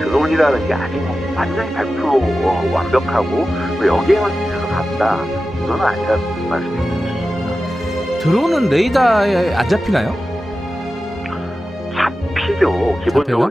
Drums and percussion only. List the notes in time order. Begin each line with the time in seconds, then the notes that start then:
0.12 taiko
0.54 taiko
0.95 taiko low
1.17 taiko
1.37 taiko low
2.21 taiko
2.83 taiko
3.46 taiko
3.88 taiko
4.50 taiko
4.71 taiko low-mid
4.91 taiko high
5.12 taiko mid
5.33 taiko low
5.53 taiko
6.15 taiko
6.78 taiko
7.20 taiko
7.82 taiko
8.86 taiko
9.48 taiko
10.11 taiko
10.52 taiko
11.15 taiko
12.21 taiko
12.85 taiko